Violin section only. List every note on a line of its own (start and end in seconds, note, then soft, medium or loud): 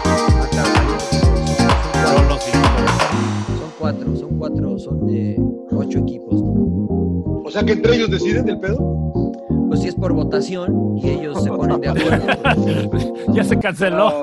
0.00 0.97 D#4 medium
0.00 0.97 G#4 medium
0.00 0.95 A#4 medium
0.00 3.08 G5 medium
0.99 3.10 F4 medium
0.99 3.10 C#5 medium
3.12 6.63 F4 medium
3.12 8.51 A#4 medium
3.12 6.63 C5 medium
3.12 13.62 G5 medium
6.66 8.53 D#4 medium
6.66 8.53 G#4 medium
8.56 13.62 F4 medium
8.56 10.66 C#5 medium
10.67 13.62 A#4 medium
10.67 13.62 C5 medium